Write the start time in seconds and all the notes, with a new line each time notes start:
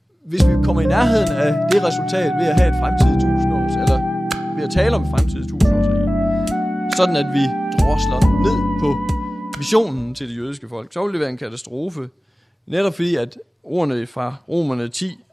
0.38 C2 B2 E3 G3 C5, kick, closed hi-hat
0.44 D4
0.85 E5
1.27 muted fingered electric bass stroke, closed hi-hat
1.71 F#5, finger snap, closed hi-hat
2.57 B1, kick, closed hi-hat
2.99 C2 E3 G3 B3 G5, kick, closed hi-hat
3.05 E4
3.87 muted fingered electric bass stroke, kick, closed hi-hat
4.31 finger snap, muted fingered electric bass stroke, closed hi-hat
4.76 D2
5.18 kick, closed hi-hat
5.60 G1 F#3 A3 B3, kick, closed hi-hat
5.65 C#4 D5
5.72 D4
6.07 E5
6.47 F#5, muted fingered electric bass stroke, closed hi-hat
6.92 finger snap, closed hi-hat
7.38 G5
7.78 F#1 A5, kick, closed hi-hat
8.20 G1 F#3 A3 B3, kick, closed hi-hat
8.25 C#4 B5
8.32 D4
9.09 muted fingered electric bass stroke, kick, closed hi-hat
9.53 finger snap, muted fingered electric bass stroke, closed hi-hat
9.97 A1 D5
10.40 A5, kick, closed hi-hat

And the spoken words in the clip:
hvis vi kommer i nærheden af det resultat ved at have et fremtidigt tusindårs, eller ved at tale om et fremtidigt tusindårsrige, sådan at vi drosler ned på missionen til det jødiske folk, så vil det være en katastrofe. Netop fordi, at ordene fra Romerne 10,